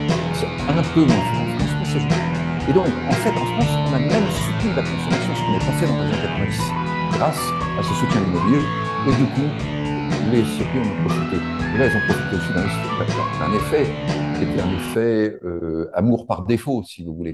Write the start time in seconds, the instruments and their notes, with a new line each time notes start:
0.08 fingered electric bass E1, distorted electric guitar E2 E3, snare, closed hi-hat
0.34 closed hi-hat, low conga
0.58 fingered electric bass E1, distorted electric guitar E2 E3, kick, closed hi-hat
0.83 closed hi-hat
1.08 fingered electric bass A#1, distorted electric guitar A#2 A#3, snare, closed hi-hat
1.21 high conga
1.34 closed hi-hat, low conga
1.47 high conga
1.58 fingered electric bass D2, distorted electric guitar D3 D4, kick, closed hi-hat, high conga
1.84 closed hi-hat
1.97 low conga
2.09 fingered electric bass E1, distorted electric guitar E2 E3, snare, closed hi-hat
2.34 closed hi-hat, low conga
2.58 fingered electric bass E1, distorted electric guitar E2 E3, kick, closed hi-hat
2.85 closed hi-hat
3.10 fingered electric bass A#1, distorted electric guitar A#2 A#3, snare, closed hi-hat
3.23 high conga
3.34 closed hi-hat, low conga
3.46 high conga
3.58 fingered electric bass D2, distorted electric guitar D3 D4, kick, closed hi-hat, high conga
3.86 closed hi-hat
3.96 low conga
4.08 fingered electric bass E1, distorted electric guitar E2 E3, snare, closed hi-hat
4.24 snare
4.35 fingered electric bass A1, distorted electric guitar A2 A3, kick, closed hi-hat, low conga
4.59 fingered electric bass E1, distorted electric guitar E2 E3, kick, closed hi-hat
4.85 closed hi-hat
5.09 fingered electric bass A#1, distorted electric guitar A#2 A#3, snare, closed hi-hat
5.23 high conga
5.35 closed hi-hat, low conga
5.48 high conga
5.59 fingered electric bass D2, distorted electric guitar D3 D4, kick, closed hi-hat, high conga
5.86 closed hi-hat
5.99 low conga
6.09 fingered electric bass E1, distorted electric guitar E2 E3, snare
6.34 fingered electric bass A1, distorted electric guitar A2 A3, mid tom, high conga, low conga
6.48 floor tom
6.58 fingered electric bass E1, distorted electric guitar E2 B2 E3, lead electric guitar B4, kick, closed hi-hat
6.69 lead electric guitar A4
6.76 lead electric guitar B4
6.85 closed hi-hat, low conga
6.96 fingered electric bass E2, high conga
7.10 lead electric guitar E5, snare, closed hi-hat, low conga
7.34 fingered electric bass E1, lead electric guitar D5, closed hi-hat, low conga
7.60 fingered electric bass E1, lead electric guitar C#5, kick, closed hi-hat
7.85 lead electric guitar B4, kick, closed hi-hat
7.98 fingered electric bass C#2
8.09 lead electric guitar D5, snare, closed hi-hat, high conga
8.23 high conga
8.34 fingered electric bass G#1, lead electric guitar C#5, snare, closed hi-hat, low conga
8.47 high conga
8.59 fingered electric bass A1, distorted electric guitar A2 E3 A3, kick, closed hi-hat
8.84 closed hi-hat, low conga
8.96 fingered electric bass A2, high conga
9.09 snare, closed hi-hat, low conga
9.34 fingered electric bass A1, closed hi-hat, low conga
9.58 fingered electric bass D2, distorted electric guitar D3 A3 D4, kick, closed hi-hat
9.85 kick, closed hi-hat
9.97 fingered electric bass C#2
10.09 snare, closed hi-hat, high conga
10.22 high conga
10.34 fingered electric bass D2, snare, closed hi-hat, low conga
10.47 high conga
10.58 distorted electric guitar E2 B2 E3, fingered electric bass E2, kick, closed hi-hat
10.84 closed hi-hat, low conga
10.98 fingered electric bass E3, high conga
11.08 lead electric guitar E5, snare, closed hi-hat, low conga
11.34 fingered electric bass E2, closed hi-hat, low conga
11.59 fingered electric bass E2, lead electric guitar G#5, kick, closed hi-hat
11.65 lead electric guitar A5
11.75 lead electric guitar G#5
11.83 kick, closed hi-hat
11.97 fingered electric bass C#2
12.08 lead electric guitar F#5, snare, closed hi-hat, high conga
12.23 high conga
12.33 fingered electric bass E2, closed hi-hat, low conga
12.47 high conga
12.57 fingered electric bass A1, distorted electric guitar A2 E3 A3, kick, closed hi-hat
12.65 lead electric guitar E5
12.83 closed hi-hat, low conga
12.89 lead electric guitar D5
12.97 fingered electric bass A2, high conga
13.08 snare, closed hi-hat, low conga
13.14 lead electric guitar C#5
13.33 fingered electric bass C#2, closed hi-hat, high conga, low conga
13.56 fingered electric bass D2, distorted electric guitar D3 A3 D4, kick, closed hi-hat
13.83 kick, closed hi-hat
13.96 fingered electric bass C#2
14.07 fingered electric bass D2, snare, closed hi-hat, high conga
14.21 high conga
14.33 fingered electric bass E2, snare, low conga
14.45 floor tom, high conga
14.57 distorted electric guitar E2 B2 E3, fingered electric bass E2, kick, closed hi-hat
14.82 closed hi-hat, low conga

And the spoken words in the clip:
C'est un peu moins fort en France, mais ça joue. Et donc, en fait, en France, on a même soutenu la consommation, ce qu'on n'a pas fait dans les années 90, grâce à ce soutien à l'immobilier. Et du coup, les CPI en ont profité. Et là, ils ont profité aussi d'un effet qui était un effet euh, amour par défaut, si vous voulez.